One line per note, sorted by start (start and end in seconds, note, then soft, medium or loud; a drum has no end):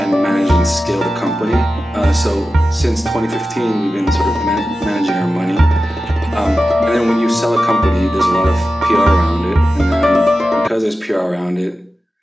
0.00 0.85 A#2 medium
0.00 1.41 F3 medium
0.00 0.30 A#3 medium
0.00 2.17 E5 medium
0.00 1.53 G5 medium
0.00 0.56 A5 medium
0.12 2.60 D5 medium
0.24 tabla na medium
0.30 1.96 A#3 medium
0.50 1.07 A#5 medium
0.50 tabla na medium
0.50 tabla ge medium
0.86 3.03 A#2 medium
1.01 1.26 A5 medium
1.01 tabla na medium
1.26 1.46 A5 medium
1.41 3.57 F3 medium
1.47 2.03 A5 medium
1.53 3.05 G5 medium
1.53 tabla na medium
1.53 tabla ge medium
1.78 tabla te medium
1.96 2.50 A#3 medium
2.03 3.32 A5 medium
2.03 tabla na loud
2.03 tabla ge medium
2.50 4.12 A#3 medium
2.54 tabla na medium
2.54 tabla ge medium
2.80 tabla ge soft
3.04 5.19 A#2 medium
3.04 5.08 G5 medium
3.04 tabla na medium
3.32 4.13 A5 medium
3.57 5.73 F3 medium
3.57 tabla tin medium
4.07 4.15 A#5 medium
4.07 tabla na medium
4.07 tabla ge medium
4.12 4.66 A#3 medium
4.12 4.20 A#5 medium
4.20 4.27 A#5 medium
4.27 4.35 A#5 medium
4.35 4.40 A#5 medium
4.41 4.47 A#5 medium
4.47 4.63 A#5 medium
4.57 4.82 A5 medium
4.57 tabla te medium
4.66 6.27 A#3 medium
4.71 tabla te medium
4.82 5.56 A5 medium
4.82 tabla ke medium
4.96 tabla te medium
5.08 7.16 G5 medium
5.08 tabla na medium
5.19 7.32 A#2 medium
5.56 5.63 A5 medium
5.56 tabla na loud
5.56 tabla ge medium
5.63 5.71 A5 medium
5.71 7.85 F3 medium
5.71 5.76 A5 medium
5.76 5.83 A5 medium
5.83 5.90 A5 medium
5.90 5.96 A5 medium
5.97 6.03 A5 medium
6.03 6.09 A5 soft
6.09 6.16 A5 medium
6.09 tabla na medium
6.09 tabla ge medium
6.16 6.22 A5 medium
6.22 7.14 A5 medium
6.27 6.80 A#3 medium
6.33 6.51 F5 medium
6.33 tabla te soft
6.45 6.70 E5 medium
6.45 tabla ge soft
6.57 6.94 D5 medium
6.57 tabla na medium
6.70 6.88 E5 medium
6.80 8.38 A#3 medium
6.80 9.04 F5 medium
6.95 9.42 D5 medium
7.08 7.89 A#4 medium
7.08 tabla tin medium
7.33 10.64 A#2 medium
7.56 8.20 D6 medium
7.56 tabla na medium
7.70 7.89 A#5 medium
7.70 tabla te medium
7.82 9.07 F3 medium
7.82 8.40 A5 medium
7.82 tabla na medium
7.82 tabla ge medium
8.19 8.82 D6 medium
8.19 tabla na medium
8.32 8.52 A#5 medium
8.32 tabla te medium
8.38 8.90 A#3 medium
8.44 9.01 A5 medium
8.44 tabla na medium
8.44 tabla ge medium
8.81 10.45 D6 medium
8.81 tabla na medium
8.90 9.58 A#3 medium
8.90 tabla te medium
8.95 9.13 A#5 medium
9.06 10.68 F3 medium
9.06 10.58 A5 medium
9.06 tabla na loud
9.06 tabla ge loud
9.56 10.11 A#3 medium
9.56 tabla na medium
9.56 tabla ge medium
9.80 9.98 F5 medium
9.80 tabla ge medium
9.92 10.15 E5 medium
10.03 10.26 D5 loud
10.03 tabla na medium
10.11 10.68 A#3 medium
10.11 10.68 E5 medium
10.27 10.65 D5 medium
10.40 10.68 C5 medium
10.52 10.68 A#4 medium
10.52 tabla tin medium
10.64 10.68 A#2 medium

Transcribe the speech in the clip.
and manage and scale the company. Uh, so since 2015, we've been sort of man- managing our money. Um, and then when you sell a company, there's a lot of PR around it. And then because there's PR around it,